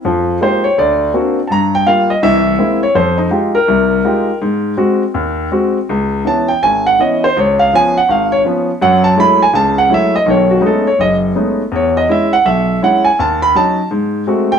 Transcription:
X:1
M:4/4
L:1/8
Q:"Swing" 1/4=164
K:Fm
V:1 name="Grand piano"
z2 c d =d2 z2 | [=ab] g f e =e3 d | c E z B4- B | z8 |
[K:C#m] z2 a =g ^g f d ^B | c ^e g f e c z2 | f a b g a f e d | c F A c d z3 |
c d e f e2 f g | a b a2 z3 =g |]
V:2 name="Grand piano"
[F,,F,]2 [A,B,EFG] z =D,,2 [B,C=D^F] z | G,,2 [G,B,F] z [C,,=E,]2 [^G,B,C=E] z | F,,2 [A,EFG] z C,,2 [A,EFG] z | A,,2 [A,C_G] z E,,2 [A,CG] z |
[K:C#m] C,,2 [E,B,C] z G,,,2 [E,B,C] z | C,,2 [^E,B,C] z G,,,2 [E,B,C] z | [F,,F,]2 [F,G,A,E] z [C,,C,]2 [F,G,A,E] z | [B,,,D,]2 [G,A,B,CD] z F,,,2 [G,A,B,CD] z |
E,,2 [G,CE] z B,,,2 [G,CE] z | D,,2 [F,CD] z G,,2 [G,A,^B,F] z |]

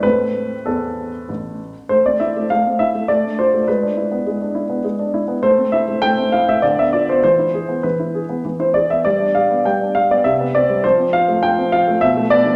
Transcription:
X:1
M:3/4
L:1/16
Q:1/4=101
K:Am
V:1 name="Grand piano"
B4 A6 z2 | c d e2 f2 e2 d2 c2 | B8- B2 z2 | c2 e2 g2 f e d e d c |
c4 B4 z c d e | d2 f2 g2 f d e2 d2 | c2 f2 g2 f2 e2 d2 |]
V:2 name="Grand piano"
[A,,A,C]4 E,,4 A,,,4 | A, C E A, A, C E A, A, D F A, | ^G, D E B, G, D E B, G, D E B, | A, C E A, A, C E A, D, B, F B, |
E, E ^G B, E, E G B, E, E G B, | G, D G B, G, D G B, C, B, C G, | F, C F A, F, C F A, B,, A, B, F, |]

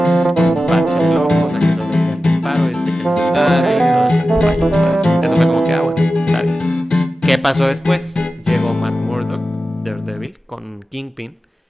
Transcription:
X:1
M:3/4
L:1/8
Q:"Swing" 1/4=193
K:Am
V:1 name="Steel-string acoustic guitar"
[D,F,CDA] z [D,F,CDA] [CDA] [D,F,CDA] [CDA] | [A,,E,G,CEA] z [A,,E,G,CEA] [G,CEA] [A,,E,G,CEA] [G,CEA] | [A,,E,G,CEA] z [A,,E,G,CEA] [G,CEA] [A,,E,G,CEA] [G,CEA] | [F,C_EA] z [F,CEA] [CEA] [F,CEA] [CEA] |
[E,B,D^G] z [E,B,DG] [B,DG] [E,B,DG] [B,DG] | [A,,E,G,CEA] z [A,,E,G,CEA] [G,CEA] [A,,E,G,CEA] [G,CEA] | [E,B,D^G] z [E,B,DG] [B,DG] [E,B,DG] [B,DG] | [D,F,CDA] z [D,F,CDA] z [D,F,CDA] z |
[E,B,D^G] z [E,B,DG] z [E,B,DG] z | [A,,E,G,CEA]6- | [A,,E,G,CEA]6 |]
V:2 name="Bassoon" clef=bass
F, F, E, D, E, F, | E, D,2 z3 | z6 | z F,2 G, F, A, |
B,2 z A, ^G, E, | G, G, F, E,3- | E,3 z3 | z6 |
z6 | z6 | z6 |]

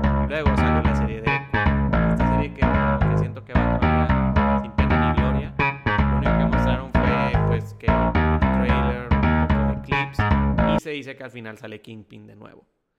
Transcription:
X:1
M:4/4
L:1/16
Q:"Swing 16ths" 1/4=111
K:Cphr
V:1 name="Slap bass" clef=bass
D,,2 z D,, E,,2 D,,2 z D, z A,, D,,2 =A,,,2 | B,,,2 z B,,, D,,2 A,,,2 z2 B,,,2 E,,2 C,,2 | D,,2 z D,, E,,2 D,,2 z D, z A,, D,,2 =A,,,2 | B,,,2 z B,,, D,,2 A,,,2 z2 B,,,2 E,,2 C,,2 |
D,,2 z D,, E,,2 D,,2 z D, z A,, D,,2 =A,,,2 |]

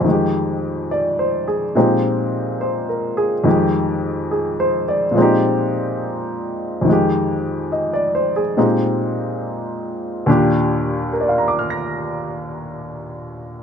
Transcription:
X:1
M:4/4
L:1/16
Q:"Swing" 1/4=70
K:Eb
V:1 name="Grand piano"
z4 (3d2 c2 A2- A z3 (3c2 B2 A2- | A z3 (3A2 c2 d2- d z6 z | z4 e d c A z8 | z4 [Bdfbd'f'b']12 |]
V:2 name="Grand piano" clef=bass
[F,,E,A,G]8 [B,,F,A,CEG]8 | [F,,E,A,G]8 [B,,F,A,CEG]8 | [F,,E,A,G]8 [B,,A,CEG]8 | [E,,B,,DG]16 |]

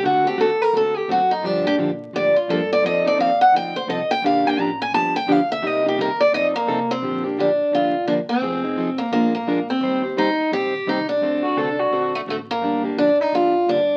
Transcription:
X:1
M:4/4
L:1/16
Q:"Swing" 1/4=172
K:Bb
V:1 name="Steel-string acoustic guitar"
^F2 G2 A2 B2 A2 G2 F2 E2 | D2 G2 z4 d2 F2 A2 d2 | e2 d2 f2 _g2 =g2 c2 e2 g2 | f2 g2 b2 _a2 =a2 g2 f2 =e2 |
e2 G2 B2 d2 e2 B,4 C2- | C2 z2 D4 F4 D2 C2- | C6 B,2 B,2 B,4 C2- | C2 z2 E4 G4 E2 D2- |
D6 z4 A,2 A,2 B,2- | B,2 z2 D2 E2 F4 D4 |]
V:2 name="Violin"
z16 | z16 | z16 | z16 |
z16 | z16 | z16 | z16 |
z2 ^F2 A2 F3 z6 z | z16 |]
V:3 name="Steel-string acoustic guitar"
[D,A,C^FA]2 [CFA]2 [D,A,CFA] z3 [D,A,CFA]2 z2 [D,A,CFA] z3 | [D,F,B,DG]2 [B,DG]2 [D,F,B,DG] z3 [D,F,B,DG]2 z2 [D,F,B,DG] z3 | [F,CEA]2 [CEA]2 [F,CEA] z3 [F,CEA]2 z2 [F,CEA] z3 | [D,F,B,DG]2 [B,DG]2 [D,F,B,DG] z3 [D,F,=B,DG]2 z2 [D,F,B,DG] z3 |
[C,G,B,EG]2 [B,EG]2 [C,G,B,EG] z3 [F,CEA]2 z2 [F,CEA] z3 | [D,F,B,DG]2 [B,DG]2 [D,F,B,DG] z3 [D,F,B,DG]2 z2 [D,F,B,DG] z3 | [F,CE_A]2 [CEA]2 [F,CEA] z3 [F,_A,DFB]2 z2 [F,A,DFB] z3 | [E,G,CGc]2 [CGc]2 [E,G,CGc] z3 [E,G,CGc]2 z2 [E,G,CGc] z3 |
[D,A,C^FA]2 [CFA]2 [D,A,CFA] z3 [D,A,CFA]2 z2 [D,A,CFA] z3 | [D,F,B,DG]2 [B,DG]2 [D,F,B,DG] z3 [D,F,B,DG]2 z2 [D,F,B,DG] z3 |]
V:4 name="Upright bass" clef=bass
D,,4 E,,4 D,,4 ^F,,4 | G,,4 B,,4 A,,2 z2 G,,4 | F,,4 E,,4 D,,4 C,,2 z2 | B,,,4 A,,,4 G,,,4 D,,4 |
C,,4 E,,4 F,,4 C,4 | B,,,8 F,,,8 | F,,,8 B,,,8 | E,,8 B,,,4 C,,4 |
D,,4 C,,4 B,,,4 A,,,4 | G,,,4 B,,,4 A,,,4 G,,,4 |]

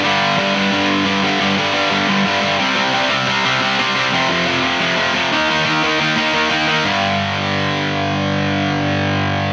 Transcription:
X:1
M:4/4
L:1/8
Q:1/4=176
K:Gm
V:1 name="Distorted electric guitar" clef=bass
[G,,D,G,]2 [G,,D,G,] [G,,D,G,] [G,,D,G,]2 [G,,D,G,] [G,,D,G,] | [G,,D,G,] [G,,D,G,] [G,,D,G,] [G,,D,G,] [G,,D,G,] [G,,D,G,] [G,,D,G,] [C,G,C] | [C,G,C] [C,G,C] [C,G,C] [C,G,C] [C,G,C] [C,G,C] [C,G,C] [C,G,C] | [F,,C,F,] [F,,C,F,] [F,,C,F,] [F,,C,F,] [F,,C,F,] [F,,C,F,] [F,,C,F,] [E,B,E] |
[E,B,E] [E,B,E] [E,B,E] [E,B,E] [E,B,E] [E,B,E] [E,B,E] [E,B,E] | [G,,D,G,]8- | [G,,D,G,]8 |]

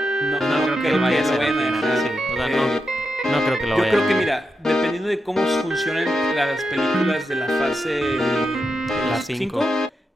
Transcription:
X:1
M:4/4
L:1/8
Q:1/4=170
K:Eb
V:1 name="Transistor combo organ"
G2 F E C [_G,E] z2 | [DE]2 _G B _d B z2 | c c [_c=c]2 [=AB]2 _A2 | z8 |
G A [=AB]3 _A F [_G,E] | B G G F2 E F E | C4 z4 |]
V:2 name="Transistor combo organ"
z2 [CEA] z3 [CEA] z | z2 [B,EG] z3 [B,EG] z | z2 [CEA] z3 [CEA] z | z2 [B,EG] z3 [B,EG] z |
z2 [CEA] z3 [CEA] z | z2 [B,EG] z3 [B,EG] z | z2 [CEA] z3 [CEA] z |]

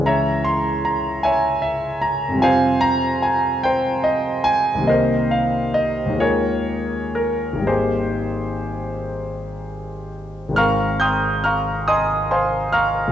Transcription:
X:1
M:6/8
L:1/8
Q:3/8=47
K:Ab
V:1 name="Grand piano"
[d_fb] c' b [dfa] f b | [cfa] b a [cg] e a | [Bce] f e [ABd]2 B | [GAc]4- [GAc] z |
[fbd'f'] [gc'e'g'] [fbd'f'] [eac'e'] [cfac'] [fbd'f'] |]
V:2 name="Grand piano" clef=bass
[D,,_F,A,D_F]6 | [F,,C,G,CF]6 | [C,,E,G,B,E]3 [E,,E,A,B,F]3 | [A,,,E,G,B,E]6 |
[A,,,E,A,CB]6 |]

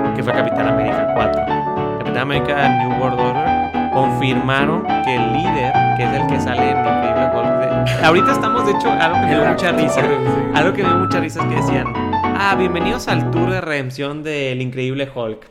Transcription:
X:1
M:4/4
L:1/8
Q:"Swing" 1/4=212
K:A
V:1 name="Upright piano"
z2 [^de] f [de] f [de] f | [^de] f a4 z2 | z2 [f=g] a g g a g | [f=g] g g ^g2 z3 |
z2 [f=g] a g g a g | [f=g] g g a2 z [A=f^f] [Af] | [df] [Ge] [Ge] [Ge] e4 | z e' =c' e' c' a =g a |
=g e ^d =d e d A [^GA]- | [GA]3 z e'2 z2 | c' b z c' b a c' b- | b3 z4 z |]
V:2 name="Upright piano"
z3 [G,B,C]4- [G,B,C] | z3 [F,A,D]4- [F,A,D] | [F,B,D] z6 z | z3 [F,G,D]3 z2 |
[F,A,D] z6 z | z3 [^D,A,C] z4 | z3 [F,G,D]4- [F,G,D] | z [F,B,C]6- [F,B,C] |
z [F,A,B,]3 [F,A,B,] z3 | [C,B,G]4 [C,G,B,] z3 | z [^D,A,C] z6 | [F,G,D]3 z2 [F,G,D] z2 |]
V:3 name="Hollow-body jazz guitar"
[C,E,A,CG] z [C,E,A,CG] z [C,E,A,CG] z [C,E,A,CG] z | [D,F,A,DF] z [D,F,A,DF] z [D,F,A,DF] z [D,F,A,DF] z | [D,F,B,FB] z [D,F,B,FB] z [D,F,B,FB] z [D,F,B,FB] z | [E,B,DG] z [E,B,DG] z [E,B,DG] z [E,B,DG] z |
[E,A,DEA] z [E,A,DEA] z [E,A,DEA] z [E,A,DEA] z | [B,,F,A,^DF] z [B,,F,A,DF] z [B,,F,A,DF] z [B,,F,A,DF] z | [E,B,DG] z [E,B,DG] z [E,B,DG] z [E,B,DG] z | [C,E,A,CF] z [C,E,A,CF] z [C,E,A,CF] z [C,E,A,CF] z |
[D,F,B,D=G] z [D,F,B,DG] z [D,F,B,DG] z [D,F,B,DG] z | [C,E,A,CG] z [C,E,A,CG] z [C,E,A,CG] z [C,E,A,CG] z | [B,,F,A,^DF] z [B,,F,A,DF] z [B,,F,A,DF] z [B,,F,A,DF] z | [E,B,DG] z [E,B,DG] z [E,B,DG] z [E,B,DG] z |]
V:4 name="Upright bass" clef=bass
A,,,2 A,,,2 B,,,2 C,,2 | D,,4 A,,,4 | D,,4 C,,2 D,,2 | E,,4 B,,,4 |
E,,4 B,,,4 | B,,,4 F,,,4 | E,,4 C,,2 B,,,2 | A,,,4 E,,4 |
=G,,,4 D,,4 | A,,,4 G,,,2 A,,,2 | B,,,4 F,,,4 | E,,4 B,,,4 |]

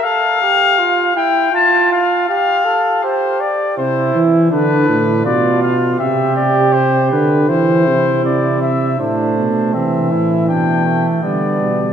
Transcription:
X:1
M:4/4
L:1/8
Q:1/4=80
K:F
V:1 name="Trumpet"
f3 g a f f2 | c d c z =B2 d f | e d c =B c2 d e | c2 e2 g2 d2 |]
V:2 name="Flugelhorn"
A G F E F2 G A | G z E2 D2 F2 | G4 E4 | D2 C E D A, =B,2 |]
V:3 name="Trombone" clef=bass
z8 | z8 | z8 | A,2 E,4 G,2 |]
V:4 name="Bass trombone" clef=bass
z8 | z2 C, E, D, A,, =B,,2 | C,3 D, E, C, C,2 | A,, =B,, C, A,, B,,2 D, B,, |]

